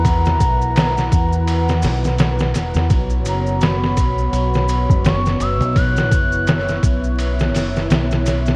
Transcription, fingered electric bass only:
0.00 0.40 E2 loud
0.40 1.09 B1 medium
1.12 1.85 E2 medium
1.83 2.54 B1 loud
2.54 2.73 E1 medium
2.75 2.88 E2 medium
2.90 3.26 B1 loud
3.26 3.95 F#1 medium
3.97 4.29 B1 medium
4.32 4.85 B1 medium
4.90 5.37 F#1 loud
5.40 5.60 F#1 medium
5.60 6.12 B1 medium
6.12 6.80 F#1 medium
6.83 7.54 B1 medium
7.54 7.87 F#1 loud
7.90 8.55 B1 medium

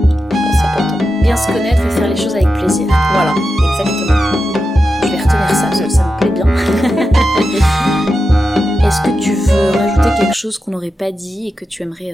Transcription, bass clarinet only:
0.04 0.34 G#2 medium
0.55 0.96 D#3 loud
1.24 1.53 A2 loud
1.73 2.14 E2 loud
2.42 2.71 G#2 loud
2.90 3.31 D#3 loud
3.58 3.88 C#3 medium
4.07 4.34 G#2 loud
4.77 5.06 G#2 medium
5.26 5.67 D#3 loud
5.94 6.23 A2 loud
6.43 6.84 E2 loud
7.11 7.41 G#2 medium
7.59 8.01 D#3 loud
8.29 8.58 G#2 loud
8.78 9.04 D#3 loud
9.47 9.76 C#3 medium
9.96 10.10 G#2 loud

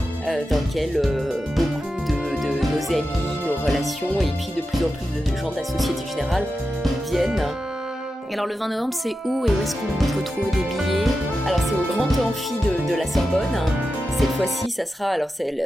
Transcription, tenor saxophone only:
1.04 1.29 D4 medium
1.30 1.82 D4 medium
1.81 2.63 F4 loud
2.62 2.90 G4 loud
2.88 3.68 A4 medium
5.29 5.57 A3 medium
5.55 6.07 C4 medium
6.08 6.36 C4 medium
6.34 7.15 A#3 medium
7.13 7.40 D4 loud
7.39 8.43 C4 loud
8.91 8.98 F4 medium
8.97 9.49 E4 medium
9.48 9.76 D4 medium
9.74 10.52 C4 medium
10.53 10.77 C4 loud
10.79 11.32 D4 loud
11.30 12.88 A4 loud
13.16 13.69 E4 loud
13.68 13.95 D4 loud
13.94 14.66 C4 loud

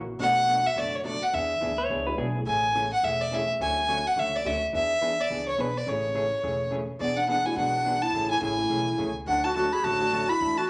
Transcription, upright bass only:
0.00 0.15 A#1 medium
0.20 0.65 B1 medium
0.76 1.22 F#1 medium
1.34 1.56 E2 medium
1.62 1.86 D2 medium
1.90 2.14 C#2 medium
2.18 2.42 B1 medium
2.47 2.92 A1 medium
3.03 3.49 E1 medium
3.60 4.05 D2 medium
4.16 4.40 C#2 medium
4.45 4.69 D2 medium
4.73 5.18 E2 medium
5.30 5.54 C#2 medium
5.58 5.82 B1 medium
5.87 6.32 A1 medium
6.43 6.89 E1 medium
7.00 7.46 E1 medium
7.56 8.02 B1 medium
8.13 8.36 A1 medium
8.41 8.66 A1 medium
8.70 8.94 B1 medium
8.99 9.23 C#2 medium
9.27 9.72 D2 medium
9.84 10.29 A1 medium
10.40 10.70 E2 medium

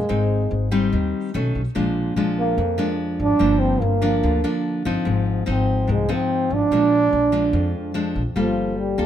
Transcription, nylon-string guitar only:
0.09 0.90 G#2 medium
0.09 0.68 C4 medium
0.09 0.68 D#4 medium
0.71 1.30 G3 medium
0.71 1.30 C4 medium
0.71 1.30 D#4 medium
0.93 1.32 D#3 medium
1.34 1.60 D#3 medium
1.34 1.60 A3 medium
1.34 1.61 C#4 medium
1.75 2.56 A#2 medium
1.75 2.13 F3 medium
1.75 2.13 G#3 medium
1.75 2.13 D4 medium
2.17 2.57 F3 medium
2.17 2.58 G#3 medium
2.17 2.58 D4 medium
2.58 3.38 F2 medium
2.78 3.37 F3 medium
2.78 3.37 G#3 medium
2.78 3.37 D4 medium
3.39 4.20 G2 medium
3.39 3.81 F3 medium
3.39 3.81 A#3 medium
3.39 3.81 D4 medium
4.02 4.40 F3 medium
4.02 4.40 A#3 medium
4.02 4.40 D4 medium
4.23 5.04 D3 medium
4.44 4.82 F3 medium
4.44 4.82 A#3 medium
4.44 4.82 D4 medium
4.85 5.44 F3 medium
4.85 5.44 C4 medium
4.85 5.44 D#4 medium
5.05 5.86 G#2 medium
5.46 6.05 F3 medium
5.46 6.05 C4 medium
5.46 6.06 D#4 medium
5.87 6.69 G#2 medium
6.09 6.68 F3 medium
6.09 6.68 C4 medium
6.09 6.68 D#4 medium
6.72 7.52 A#2 medium
6.72 7.30 F3 medium
6.72 7.30 G#3 medium
6.72 7.31 D4 medium
7.32 7.91 F3 medium
7.32 7.92 G#3 medium
7.32 7.92 D4 medium
7.53 8.34 F2 medium
7.94 8.21 F3 medium
7.94 8.22 G#3 medium
7.94 8.22 D4 medium
8.36 9.05 G3 medium
8.36 8.95 A#3 medium
8.36 8.95 F4 medium
8.36 8.96 A4 medium
8.98 9.05 A#3 medium
8.98 9.05 F4 medium
8.98 9.05 A4 medium

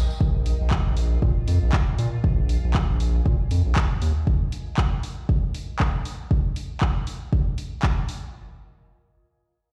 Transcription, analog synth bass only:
0.21 0.54 A#1 loud
0.61 0.78 A#1 medium
0.86 1.17 A#1 medium
1.22 1.33 A#2 medium
1.48 1.58 F2 medium
1.63 1.70 A#1 medium
1.99 2.09 A#2 medium
2.24 2.57 A#1 medium
2.64 2.81 A#1 medium
2.90 3.21 A#1 medium
3.26 3.36 A#2 medium
3.51 3.62 F2 medium
3.66 3.73 A#1 medium
4.02 4.13 D#2 medium

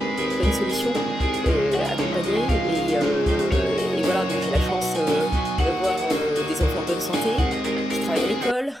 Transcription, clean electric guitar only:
0.00 0.16 D#3 medium
0.00 0.18 G#3 medium
0.00 0.17 C4 medium
0.00 0.19 G#4 loud
0.17 0.42 D#3 medium
0.17 0.43 G#3 medium
0.17 0.43 C4 medium
0.17 0.44 G#4 medium
0.44 0.94 D#3 medium
0.44 0.94 G#3 medium
0.44 0.94 C4 loud
0.44 0.95 G#4 loud
0.95 1.19 D#3 medium
0.95 1.20 G#3 medium
0.95 1.21 C4 medium
0.95 1.21 G#4 medium
1.21 1.45 D#3 medium
1.21 1.45 G#3 medium
1.21 1.45 C4 medium
1.21 1.46 G#4 loud
1.47 1.97 C#3 loud
1.47 1.98 F3 medium
1.47 1.98 G#3 loud
1.47 1.99 D#4 loud
1.47 1.99 F4 loud
1.98 2.23 C#3 medium
1.98 2.23 F3 medium
1.98 2.24 G#3 medium
1.98 2.24 D#4 medium
1.98 2.25 F4 medium
2.24 2.48 C#3 medium
2.24 2.49 F3 medium
2.24 2.49 G#3 medium
2.24 2.49 D#4 medium
2.24 2.50 F4 medium
2.49 3.00 C#3 medium
2.49 3.01 F3 loud
2.49 3.01 G#3 medium
2.49 3.02 D#4 loud
2.49 3.02 F4 loud
3.01 3.25 C#3 medium
3.01 3.26 F3 medium
3.01 3.26 G#3 medium
3.01 3.27 D#4 medium
3.01 3.27 F4 loud
3.26 3.51 C#3 medium
3.26 3.51 F3 medium
3.26 3.51 G#3 medium
3.26 3.52 D#4 medium
3.26 3.52 F4 loud
3.52 4.03 F#2 medium
3.52 4.03 C#3 medium
3.52 4.04 F#3 medium
3.52 4.04 A#3 medium
3.52 4.05 C#4 loud
3.52 4.06 F#4 loud
4.04 4.28 F#2 medium
4.04 4.28 C#3 medium
4.04 4.29 F#3 medium
4.04 4.29 A#3 medium
4.04 4.30 C#4 medium
4.04 4.30 F#4 medium
4.29 4.54 F#2 medium
4.29 4.54 C#3 medium
4.29 4.54 F#3 medium
4.29 4.54 A#3 medium
4.29 4.55 C#4 medium
4.29 4.55 F#4 medium
4.54 5.05 B2 medium
4.54 5.06 F#3 loud
4.54 5.06 B3 medium
4.54 5.07 D#4 loud
4.54 5.07 F#4 loud
5.06 5.32 B2 medium
5.06 5.32 F#3 medium
5.06 5.32 B3 medium
5.06 5.34 D#4 medium
5.06 5.33 F#4 medium
5.33 5.57 B2 medium
5.33 5.57 F#3 medium
5.33 5.57 B3 medium
5.33 5.59 D#4 medium
5.33 5.58 F#4 medium
5.59 6.09 D#3 medium
5.59 6.09 A#3 loud
5.59 6.10 D#4 loud
5.59 6.10 F#4 loud
6.09 6.35 D#3 medium
6.09 6.35 A#3 medium
6.09 6.37 D#4 medium
6.09 6.36 F#4 medium
6.35 6.59 D#3 medium
6.35 6.60 A#3 medium
6.35 6.61 D#4 medium
6.35 6.61 F#4 medium
6.60 7.11 D#3 medium
6.60 7.12 A#3 loud
6.60 7.13 D#4 loud
6.60 7.12 F#4 loud
7.12 7.37 D#3 medium
7.12 7.37 A#3 medium
7.12 7.39 D#4 medium
7.12 7.37 F#4 loud
7.38 7.63 D#3 medium
7.38 7.63 G#3 loud
7.38 7.64 C4 loud
7.38 7.64 G#4 loud
7.64 8.14 D#3 medium
7.64 8.15 G#3 loud
7.64 8.15 C4 loud
7.64 8.16 G#4 loud
8.15 8.39 D#3 medium
8.15 8.40 G#3 medium
8.15 8.40 C4 medium
8.15 8.40 G#4 medium
8.40 8.51 D#3 medium
8.40 8.51 G#3 medium
8.40 8.51 C4 medium
8.40 8.51 G#4 medium

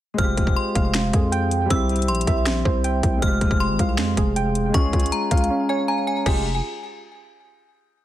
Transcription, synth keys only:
0.18 0.93 G#3 loud
0.75 1.70 F5 medium
0.95 1.71 G#3 medium
1.15 1.71 G#4 medium
1.32 1.70 G5 loud
1.71 2.45 C4 loud
2.27 3.22 E5 medium
2.46 3.22 C4 medium
2.65 3.22 C5 medium
2.84 3.22 G5 medium
3.22 3.97 G#3 medium
3.79 4.74 F5 medium
3.98 4.74 G#3 medium
4.18 4.74 G#4 medium
4.36 4.74 G5 loud
4.75 5.49 C#4 loud
5.31 6.26 F5 loud
5.50 6.26 C#4 medium
5.69 6.26 C#5 medium
5.88 6.26 G#5 medium
6.26 6.44 F4 medium
6.26 6.44 G4 medium
6.26 6.44 G#4 medium

